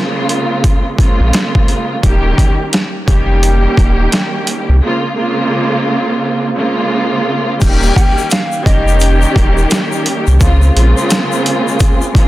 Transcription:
0.00 0.89 C#3 loud
0.00 0.90 G#3 loud
0.00 0.90 A#3 medium
0.00 0.90 C4 medium
0.00 0.91 F4 loud
0.29 closed hi-hat medium
0.64 kick medium
0.64 closed hi-hat medium
0.97 1.96 C#3 medium
0.97 1.97 G#3 medium
0.97 1.97 A#3 medium
0.97 1.97 C4 medium
0.97 1.98 F4 loud
0.97 kick medium
0.97 closed hi-hat medium
1.20 1.32 A#1 loud
1.33 snare loud
1.33 closed hi-hat medium
1.55 kick loud
1.68 closed hi-hat medium
2.02 2.33 D#1 loud
2.02 2.85 D#3 loud
2.02 2.86 G3 medium
2.02 2.86 A#3 medium
2.02 2.86 C#4 medium
2.02 2.87 G4 loud
2.02 kick loud
2.02 closed hi-hat medium
2.38 kick medium
2.38 closed hi-hat medium
2.73 snare loud
2.73 closed hi-hat loud
3.06 3.67 F1 loud
3.06 4.71 D#3 loud
3.06 4.71 G3 loud
3.06 4.71 A#3 medium
3.06 4.72 C#4 medium
3.06 4.72 G4 loud
3.06 kick medium
3.06 closed hi-hat medium
3.43 closed hi-hat medium
3.77 4.07 D#1 loud
3.77 kick medium
3.77 closed hi-hat medium
4.12 snare loud
4.12 closed hi-hat medium
4.47 closed hi-hat medium
4.69 4.81 C2 medium
4.81 5.15 C#3 medium
4.81 5.15 G#3 medium
4.81 5.15 A#3 medium
4.81 5.16 C4 medium
4.81 5.16 F4 loud
5.16 6.47 C#3 loud
5.16 6.48 G#3 medium
5.16 6.48 A#3 loud
5.16 6.48 C4 medium
5.16 6.49 F4 loud
6.55 7.54 C#3 loud
6.55 7.55 G#3 medium
6.55 7.55 A#3 medium
6.55 7.55 C4 medium
6.55 7.56 F4 loud
7.60 7.91 D#1 loud
7.60 8.44 D#3 loud
7.60 10.37 D#3 medium
7.60 8.44 G3 medium
7.60 8.44 A#3 medium
7.60 10.37 C#4 medium
7.60 8.44 C#4 loud
7.60 10.37 G4 medium
7.60 8.45 G4 loud
7.60 kick loud
7.60 closed hi-hat medium
7.60 crash loud
7.60 shaker medium
7.83 shaker soft
7.96 8.28 G5 medium
7.96 kick medium
7.96 closed hi-hat medium
8.18 shaker medium
8.30 8.63 F5 medium
8.30 snare loud
8.30 closed hi-hat loud
8.30 shaker medium
8.52 shaker medium
8.65 9.26 F1 loud
8.65 10.29 D#3 loud
8.65 10.29 G3 loud
8.65 10.30 A#3 medium
8.65 10.30 C#4 loud
8.65 10.30 G4 loud
8.65 9.88 D#5 medium
8.65 kick medium
8.65 closed hi-hat medium
8.88 shaker soft
9.00 closed hi-hat medium
9.00 shaker medium
9.22 shaker medium
9.36 9.66 D#1 loud
9.36 kick medium
9.36 closed hi-hat medium
9.58 shaker soft
9.71 snare loud
9.71 closed hi-hat loud
9.71 shaker medium
9.92 shaker medium
10.06 closed hi-hat medium
10.27 10.39 C2 medium
10.27 shaker soft
10.39 10.70 C#2 loud
10.39 12.28 C#3 medium
10.39 10.73 C#3 loud
10.39 10.73 G#3 medium
10.39 10.74 A#3 medium
10.39 12.28 C4 medium
10.39 10.74 C4 medium
10.39 10.74 F4 loud
10.39 12.28 G#4 medium
10.39 kick loud
10.39 closed hi-hat medium
10.39 shaker medium
10.62 shaker soft
10.74 10.94 A#1 loud
10.74 12.06 C#3 loud
10.74 12.06 G#3 loud
10.74 12.06 A#3 loud
10.74 12.07 C4 loud
10.74 12.07 F4 loud
10.74 closed hi-hat medium
10.98 shaker soft
11.10 snare loud
11.10 closed hi-hat loud
11.10 shaker medium
11.32 shaker medium
11.46 closed hi-hat medium
11.68 shaker soft
11.80 kick medium
11.80 closed hi-hat loud
11.80 shaker medium
12.02 shaker medium
12.14 12.28 C#3 loud
12.14 12.28 G#3 loud
12.14 12.28 A#3 medium
12.14 12.28 C4 medium
12.14 12.28 F4 loud
12.14 kick loud
12.14 closed hi-hat medium

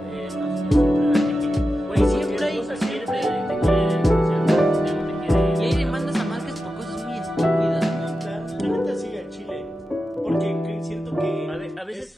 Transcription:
0.00 0.71 D3 medium
0.00 1.94 F#3 medium
0.00 0.72 D4 medium
0.00 1.94 D4 medium
0.00 0.74 E4 medium
0.00 0.75 F#4 medium
0.00 1.94 C#5 medium
0.00 1.99 C#5 medium
0.00 1.94 E5 medium
0.30 shaker medium
0.56 shaker soft
0.71 1.51 D3 medium
0.71 1.51 D4 medium
0.71 1.52 E4 medium
0.71 kick loud
0.71 closed hi-hat medium
0.71 shaker medium
0.75 1.53 F#4 medium
0.75 1.54 B4 medium
1.14 finger snap medium
1.14 snare loud
1.14 shaker medium
1.41 shaker soft
1.54 kick medium
1.54 closed hi-hat soft
1.54 shaker soft
1.95 3.06 G3 medium
1.95 8.60 G3 medium
1.95 3.62 B3 medium
1.95 3.07 D4 medium
1.95 2.81 F#4 medium
1.95 3.62 A4 medium
1.95 3.62 F#5 medium
1.95 kick loud
1.95 shaker medium
2.00 2.82 A4 medium
2.00 2.83 B4 medium
2.22 shaker medium
2.38 closed hi-hat medium
2.38 shaker soft
2.80 finger snap medium
2.80 snare medium
2.80 shaker medium
3.06 3.22 B4 medium
3.06 3.22 G5 medium
3.06 shaker soft
3.22 3.48 A4 medium
3.22 3.48 F#5 medium
3.22 closed hi-hat medium
3.22 shaker medium
3.49 3.64 F#4 medium
3.49 3.67 D5 medium
3.62 3.99 E3 medium
3.62 3.99 E4 medium
3.62 4.00 F#4 medium
3.62 8.59 D5 medium
3.62 kick medium
3.62 shaker medium
3.67 4.01 G4 medium
3.67 4.02 D5 loud
3.90 shaker soft
4.04 4.46 E3 medium
4.04 4.47 E4 medium
4.04 4.48 F#4 medium
4.04 kick loud
4.04 closed hi-hat medium
4.04 shaker medium
4.09 4.49 G4 medium
4.09 4.49 A4 medium
4.46 5.18 D#3 medium
4.46 5.18 D#4 medium
4.46 5.19 F4 medium
4.46 finger snap medium
4.46 snare loud
4.46 shaker medium
4.50 5.20 G4 medium
4.50 4.58 C5 medium
4.58 5.24 D5 loud
4.73 shaker soft
4.87 closed hi-hat medium
4.87 shaker soft
5.28 6.39 E3 medium
5.28 6.40 E4 medium
5.28 8.60 E4 medium
5.28 6.41 F#4 medium
5.28 8.60 F#5 medium
5.28 kick loud
5.28 shaker medium
5.33 6.41 G4 medium
5.33 6.42 D5 medium
5.55 shaker medium
5.71 kick medium
5.71 closed hi-hat medium
5.71 shaker soft
5.99 shaker soft
6.14 finger snap medium
6.14 snare medium
6.14 shaker medium
6.39 shaker soft
6.56 closed hi-hat medium
6.56 shaker soft
6.81 shaker soft
6.97 shaker medium
7.23 shaker soft
7.37 8.17 E3 medium
7.37 8.18 E4 medium
7.37 8.19 F#4 medium
7.37 closed hi-hat medium
7.37 shaker soft
7.42 8.20 G4 medium
7.42 8.20 E5 medium
7.81 finger snap medium
7.81 snare loud
7.81 shaker medium
8.07 shaker soft
8.21 closed hi-hat soft
8.21 shaker soft
8.48 shaker medium
8.59 10.25 G3 medium
8.59 9.45 D4 medium
8.65 9.46 F#4 medium
8.65 9.48 A4 medium
8.71 8.76 A#4 medium
8.78 9.53 B4 medium
9.48 9.88 F#4 soft
9.48 9.87 D5 medium
9.90 10.15 E4 medium
9.90 10.15 C#5 medium
10.16 10.56 D4 soft
10.16 10.55 B4 medium
10.28 11.13 E3 medium
10.28 11.14 E4 medium
10.28 11.14 F#4 medium
10.33 11.15 G4 medium
10.33 11.16 D5 medium
11.12 11.81 D#3 medium
11.12 11.81 D#4 medium
11.12 11.81 F4 medium
11.16 11.23 F#4 medium
11.16 11.81 D5 medium
11.23 11.81 G4 medium

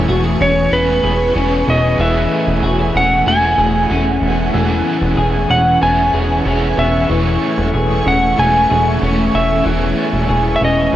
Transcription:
0.00 0.71 E3 medium
0.00 1.99 E3 medium
0.00 0.71 B3 medium
0.00 0.72 B3 loud
0.00 0.73 C#4 loud
0.00 0.74 G#4 loud
0.00 1.97 B4 medium
0.00 7.06 G#5 medium
0.00 1.96 C#6 medium
0.08 0.36 E1 medium
0.08 0.24 F#4 medium
0.24 1.02 G#4 medium
0.40 0.68 E1 loud
0.40 1.35 C#4 medium
0.40 0.74 C#5 loud
0.71 1.00 E1 loud
0.71 1.34 E3 medium
0.71 1.66 B3 medium
0.71 1.35 B3 medium
0.71 1.37 C#4 medium
0.71 1.37 G#4 medium
0.71 1.32 B4 loud
1.03 1.32 E1 loud
1.03 2.34 G#4 medium
1.35 1.64 E1 loud
1.35 1.98 E3 medium
1.35 2.00 B3 medium
1.35 2.95 C#4 medium
1.35 2.01 C#4 medium
1.35 2.03 G#4 medium
1.67 1.96 E1 loud
1.67 2.06 B3 medium
1.67 2.00 D#5 medium
1.98 2.27 E1 loud
1.98 3.26 E3 medium
1.98 4.53 E3 medium
1.98 4.52 A3 medium
1.98 3.26 A3 medium
1.98 3.28 C#4 medium
1.98 2.97 E5 medium
1.98 4.52 F#5 medium
2.03 3.29 G#4 medium
2.31 3.26 A3 medium
2.47 2.61 E1 medium
2.63 2.91 E1 medium
2.63 2.79 F#4 medium
2.79 3.57 G#4 medium
2.95 3.23 E1 loud
2.95 3.90 C#4 medium
2.95 3.29 F#5 loud
3.26 3.55 E1 loud
3.26 3.90 E3 medium
3.26 4.21 A3 medium
3.26 3.90 A3 medium
3.26 3.92 C#4 medium
3.26 3.93 G#4 medium
3.26 4.19 G#5 loud
3.58 3.87 E1 loud
3.58 5.17 G#4 medium
3.90 4.18 E1 loud
3.90 4.53 E3 medium
3.90 4.54 A3 medium
3.90 4.88 C#4 medium
3.90 4.56 C#4 medium
3.90 4.58 G#4 medium
4.22 4.50 E1 loud
4.22 4.61 A3 medium
4.53 4.82 E1 loud
4.53 5.81 E3 medium
4.53 7.09 E3 medium
4.53 5.82 B3 medium
4.53 5.83 C#4 loud
4.53 7.07 B4 medium
4.53 9.61 E5 medium
4.53 10.96 C#6 medium
4.58 5.85 G#4 loud
4.85 5.80 B3 medium
5.02 5.16 E1 loud
5.17 5.46 E1 loud
5.17 6.14 G#4 medium
5.49 5.78 E1 loud
5.49 6.46 C#4 medium
5.49 5.82 F#5 medium
5.81 6.10 E1 loud
5.81 6.45 E3 medium
5.81 6.77 B3 medium
5.81 6.45 B3 medium
5.81 6.47 C#4 medium
5.81 6.48 G#4 medium
5.81 6.42 G#5 loud
6.14 6.42 E1 loud
6.14 7.45 G#4 medium
6.45 6.74 E1 loud
6.45 7.08 E3 medium
6.45 7.10 B3 medium
6.45 8.05 C#4 medium
6.45 7.12 C#4 medium
6.45 7.13 G#4 medium
6.78 7.06 E1 loud
6.78 7.16 B3 medium
6.78 7.08 E5 loud
7.09 7.38 E1 loud
7.09 8.37 E3 medium
7.09 9.65 E3 medium
7.09 9.63 A3 medium
7.09 8.37 A3 medium
7.09 8.39 C#4 loud
7.09 10.96 G#5 medium
7.14 8.40 G#4 medium
7.42 8.36 A3 medium
7.58 7.72 E1 loud
7.74 8.02 E1 loud
7.74 8.69 G#4 medium
8.06 8.34 E1 loud
8.06 9.01 C#4 medium
8.06 8.39 F#5 medium
8.37 8.66 E1 loud
8.37 9.01 E3 medium
8.37 9.32 A3 medium
8.37 9.01 A3 medium
8.37 9.03 C#4 medium
8.37 9.04 G#4 medium
8.37 8.98 G#5 loud
8.70 8.98 E1 loud
8.70 10.28 G#4 medium
9.01 9.30 E1 loud
9.01 9.63 E3 medium
9.01 9.65 A3 medium
9.01 10.00 C#4 medium
9.01 9.67 C#4 medium
9.01 9.68 G#4 medium
9.33 9.62 E1 loud
9.33 9.72 A3 medium
9.33 9.64 E5 loud
9.63 9.93 E1 loud
9.63 10.92 E3 medium
9.63 10.96 E3 loud
9.63 10.93 B3 medium
9.63 10.94 C#4 medium
9.63 10.96 E4 medium
9.63 10.96 B4 medium
9.68 10.95 G#4 loud
9.97 10.91 B3 medium
10.13 10.27 E1 medium
10.29 10.57 E1 loud
10.29 10.96 G#4 medium
10.56 10.62 E5 medium
10.61 10.89 E1 loud
10.61 10.96 C#4 medium
10.61 10.95 D#5 medium
10.92 10.96 E3 medium
10.92 10.96 B3 medium

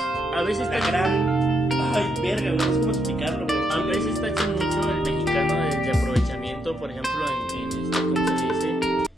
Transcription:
0.00 1.70 F2 medium
0.00 3.46 C3 medium
0.00 1.70 A3 medium
0.00 3.46 D#4 medium
0.00 1.70 G4 medium
0.00 1.00 C5 loud
0.00 0.59 F5 medium
0.16 1.49 A4 medium
0.60 1.26 F5 loud
0.83 clap loud
1.05 1.71 D#4 medium
1.05 1.67 A4 medium
1.27 1.72 F5 medium
1.71 3.47 C2 medium
1.71 6.12 A#3 medium
1.71 2.37 C4 medium
1.71 3.45 A#4 medium
1.71 3.47 A#4 medium
1.71 closed hi-hat medium
1.93 2.59 D#5 medium
1.93 closed hi-hat medium
2.16 2.82 A#4 medium
2.16 closed hi-hat medium
2.38 3.04 C4 medium
2.38 closed hi-hat medium
2.60 3.25 D#5 loud
2.60 clap loud
2.60 closed hi-hat medium
2.83 3.49 A#4 medium
2.83 closed hi-hat soft
2.94 closed hi-hat medium
3.05 3.49 C4 medium
3.05 closed hi-hat medium
3.27 3.49 D#5 medium
3.27 closed hi-hat medium
3.49 5.25 D#2 medium
3.49 5.25 D#3 medium
3.49 4.59 D#4 medium
3.49 5.25 F4 medium
3.49 6.13 G4 medium
3.49 4.56 D5 loud
3.49 closed hi-hat medium
3.71 5.05 G4 medium
3.71 closed hi-hat medium
3.94 closed hi-hat medium
4.16 5.27 D5 loud
4.16 closed hi-hat medium
4.38 clap loud
4.38 closed hi-hat medium
4.60 5.27 D#4 medium
4.60 5.23 A#4 medium
4.60 closed hi-hat soft
4.71 closed hi-hat medium
4.82 5.27 D#5 medium
4.82 closed hi-hat medium
5.05 closed hi-hat medium
5.27 5.93 A#3 medium
5.27 6.56 G4 loud
5.27 closed hi-hat medium
5.49 6.82 D5 loud
5.49 closed hi-hat medium
5.71 7.05 G4 medium
5.71 closed hi-hat medium
5.93 7.05 A#3 medium
5.93 kick medium
5.93 open hi-hat medium
6.16 kick loud
6.16 snare medium
7.04 8.81 F3 medium
7.04 8.81 C4 medium
7.04 9.06 D#4 medium
7.04 8.81 G4 medium
7.04 8.81 A4 medium
7.04 8.12 C5 loud
7.04 closed hi-hat medium
7.27 closed hi-hat medium
7.49 closed hi-hat medium
7.71 closed hi-hat medium
7.94 clap loud
7.94 closed hi-hat medium
8.16 8.79 A4 medium
8.16 closed hi-hat soft
8.27 cross-stick loud
8.27 closed hi-hat medium
8.38 closed hi-hat medium
8.50 cross-stick medium
8.61 closed hi-hat medium
8.82 9.06 A#4 loud
8.82 closed hi-hat medium

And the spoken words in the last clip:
es A veces... la gran. Ay, verga, güey. No sé cómo explicarlo, güey. A veces tachan mucho el mexicano de, de aprovechamiento, por ejemplo, en, en este, ¿cómo se le dice?